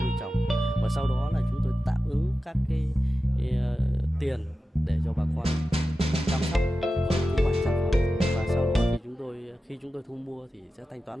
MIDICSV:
0, 0, Header, 1, 5, 480
1, 0, Start_track
1, 0, Key_signature, -1, "major"
1, 0, Tempo, 550459
1, 1867, Time_signature, 4, 2, 24, 8
1, 7832, End_track
2, 0, Start_track
2, 0, Title_t, "Clean electric guitar"
2, 0, Program_c, 0, 27
2, 0, Note_on_c, 0, 70, 86
2, 434, Note_off_c, 0, 70, 0
2, 438, Note_on_c, 0, 74, 79
2, 1597, Note_off_c, 0, 74, 0
2, 5713, Note_on_c, 0, 72, 74
2, 5777, Note_off_c, 0, 72, 0
2, 5954, Note_on_c, 0, 76, 78
2, 6435, Note_on_c, 0, 69, 76
2, 6446, Note_off_c, 0, 76, 0
2, 6917, Note_off_c, 0, 69, 0
2, 6921, Note_on_c, 0, 70, 70
2, 7160, Note_off_c, 0, 70, 0
2, 7164, Note_on_c, 0, 72, 77
2, 7640, Note_on_c, 0, 74, 97
2, 7651, Note_off_c, 0, 72, 0
2, 7832, Note_off_c, 0, 74, 0
2, 7832, End_track
3, 0, Start_track
3, 0, Title_t, "Grand piano"
3, 0, Program_c, 1, 0
3, 5706, Note_on_c, 1, 57, 74
3, 5707, Note_on_c, 1, 72, 78
3, 5708, Note_on_c, 1, 65, 67
3, 5874, Control_c, 1, 64, 127
3, 5935, Note_off_c, 1, 57, 0
3, 5935, Note_off_c, 1, 72, 0
3, 5936, Note_off_c, 1, 65, 0
3, 5949, Note_on_c, 1, 57, 58
3, 5949, Note_on_c, 1, 65, 53
3, 5950, Note_on_c, 1, 72, 63
3, 6176, Note_off_c, 1, 65, 0
3, 6177, Note_off_c, 1, 57, 0
3, 6177, Note_off_c, 1, 72, 0
3, 6193, Note_on_c, 1, 57, 58
3, 6194, Note_on_c, 1, 65, 54
3, 6194, Note_on_c, 1, 67, 66
3, 6415, Note_off_c, 1, 57, 0
3, 6416, Note_off_c, 1, 65, 0
3, 6419, Note_off_c, 1, 67, 0
3, 6428, Note_on_c, 1, 57, 61
3, 6429, Note_on_c, 1, 65, 55
3, 6432, Note_on_c, 1, 67, 67
3, 6656, Note_off_c, 1, 57, 0
3, 6657, Note_off_c, 1, 65, 0
3, 6658, Note_off_c, 1, 67, 0
3, 6677, Note_on_c, 1, 57, 77
3, 6678, Note_on_c, 1, 65, 66
3, 6679, Note_on_c, 1, 74, 81
3, 6901, Note_off_c, 1, 57, 0
3, 6901, Note_off_c, 1, 65, 0
3, 6901, Note_off_c, 1, 74, 0
3, 6916, Note_on_c, 1, 57, 61
3, 6919, Note_on_c, 1, 65, 56
3, 6921, Note_on_c, 1, 72, 65
3, 7140, Note_off_c, 1, 57, 0
3, 7142, Note_off_c, 1, 65, 0
3, 7142, Note_off_c, 1, 72, 0
3, 7162, Note_on_c, 1, 57, 58
3, 7165, Note_on_c, 1, 65, 51
3, 7165, Note_on_c, 1, 72, 61
3, 7383, Note_off_c, 1, 57, 0
3, 7385, Note_off_c, 1, 65, 0
3, 7385, Note_off_c, 1, 72, 0
3, 7400, Note_on_c, 1, 57, 66
3, 7400, Note_on_c, 1, 65, 57
3, 7405, Note_on_c, 1, 74, 68
3, 7622, Note_off_c, 1, 57, 0
3, 7622, Note_off_c, 1, 65, 0
3, 7625, Note_off_c, 1, 74, 0
3, 7637, Note_on_c, 1, 58, 77
3, 7637, Note_on_c, 1, 65, 65
3, 7638, Note_on_c, 1, 46, 53
3, 7639, Control_c, 1, 64, 0
3, 7640, Note_on_c, 1, 74, 86
3, 7816, Control_c, 1, 64, 127
3, 7832, Note_off_c, 1, 46, 0
3, 7832, Note_off_c, 1, 58, 0
3, 7832, Note_off_c, 1, 65, 0
3, 7832, Note_off_c, 1, 74, 0
3, 7832, End_track
4, 0, Start_track
4, 0, Title_t, "Fingered electric bass"
4, 0, Program_c, 2, 33
4, 0, Note_on_c, 2, 34, 88
4, 140, Note_off_c, 2, 34, 0
4, 299, Note_on_c, 2, 34, 85
4, 400, Note_off_c, 2, 34, 0
4, 419, Note_on_c, 2, 34, 77
4, 619, Note_off_c, 2, 34, 0
4, 663, Note_on_c, 2, 34, 84
4, 861, Note_off_c, 2, 34, 0
4, 900, Note_on_c, 2, 34, 88
4, 1100, Note_off_c, 2, 34, 0
4, 1145, Note_on_c, 2, 34, 86
4, 1343, Note_off_c, 2, 34, 0
4, 1381, Note_on_c, 2, 34, 67
4, 1580, Note_off_c, 2, 34, 0
4, 1618, Note_on_c, 2, 34, 78
4, 1818, Note_off_c, 2, 34, 0
4, 1861, Note_on_c, 2, 36, 82
4, 2060, Note_off_c, 2, 36, 0
4, 2222, Note_on_c, 2, 36, 82
4, 2322, Note_off_c, 2, 36, 0
4, 2340, Note_on_c, 2, 36, 73
4, 2540, Note_off_c, 2, 36, 0
4, 2578, Note_on_c, 2, 36, 86
4, 2778, Note_off_c, 2, 36, 0
4, 2818, Note_on_c, 2, 36, 85
4, 3019, Note_off_c, 2, 36, 0
4, 3061, Note_on_c, 2, 36, 80
4, 3260, Note_off_c, 2, 36, 0
4, 3303, Note_on_c, 2, 36, 73
4, 3544, Note_off_c, 2, 36, 0
4, 3544, Note_on_c, 2, 39, 88
4, 3939, Note_off_c, 2, 39, 0
4, 4146, Note_on_c, 2, 39, 73
4, 4245, Note_off_c, 2, 39, 0
4, 4267, Note_on_c, 2, 39, 78
4, 4464, Note_off_c, 2, 39, 0
4, 4508, Note_on_c, 2, 39, 81
4, 4704, Note_off_c, 2, 39, 0
4, 4749, Note_on_c, 2, 39, 91
4, 4945, Note_off_c, 2, 39, 0
4, 4990, Note_on_c, 2, 39, 85
4, 5186, Note_off_c, 2, 39, 0
4, 5231, Note_on_c, 2, 39, 76
4, 5427, Note_off_c, 2, 39, 0
4, 5472, Note_on_c, 2, 39, 78
4, 5667, Note_off_c, 2, 39, 0
4, 5710, Note_on_c, 2, 29, 75
4, 5906, Note_off_c, 2, 29, 0
4, 6073, Note_on_c, 2, 29, 80
4, 6169, Note_off_c, 2, 29, 0
4, 6190, Note_on_c, 2, 29, 77
4, 6386, Note_off_c, 2, 29, 0
4, 6432, Note_on_c, 2, 29, 81
4, 6627, Note_off_c, 2, 29, 0
4, 6671, Note_on_c, 2, 29, 76
4, 6867, Note_off_c, 2, 29, 0
4, 6910, Note_on_c, 2, 29, 77
4, 7106, Note_off_c, 2, 29, 0
4, 7149, Note_on_c, 2, 29, 76
4, 7346, Note_off_c, 2, 29, 0
4, 7391, Note_on_c, 2, 29, 74
4, 7587, Note_off_c, 2, 29, 0
4, 7632, Note_on_c, 2, 34, 88
4, 7828, Note_off_c, 2, 34, 0
4, 7832, End_track
5, 0, Start_track
5, 0, Title_t, "Drums"
5, 4746, Note_on_c, 9, 38, 48
5, 4833, Note_off_c, 9, 38, 0
5, 4990, Note_on_c, 9, 38, 56
5, 5077, Note_off_c, 9, 38, 0
5, 5228, Note_on_c, 9, 38, 70
5, 5315, Note_off_c, 9, 38, 0
5, 5349, Note_on_c, 9, 38, 65
5, 5436, Note_off_c, 9, 38, 0
5, 5469, Note_on_c, 9, 38, 80
5, 5557, Note_off_c, 9, 38, 0
5, 5593, Note_on_c, 9, 38, 76
5, 5680, Note_off_c, 9, 38, 0
5, 5712, Note_on_c, 9, 36, 96
5, 5799, Note_off_c, 9, 36, 0
5, 6192, Note_on_c, 9, 38, 87
5, 6280, Note_off_c, 9, 38, 0
5, 6432, Note_on_c, 9, 36, 69
5, 6520, Note_off_c, 9, 36, 0
5, 6559, Note_on_c, 9, 38, 28
5, 6646, Note_off_c, 9, 38, 0
5, 6912, Note_on_c, 9, 36, 77
5, 6999, Note_off_c, 9, 36, 0
5, 7154, Note_on_c, 9, 38, 90
5, 7241, Note_off_c, 9, 38, 0
5, 7632, Note_on_c, 9, 36, 98
5, 7632, Note_on_c, 9, 42, 75
5, 7719, Note_off_c, 9, 36, 0
5, 7719, Note_off_c, 9, 42, 0
5, 7832, End_track
0, 0, End_of_file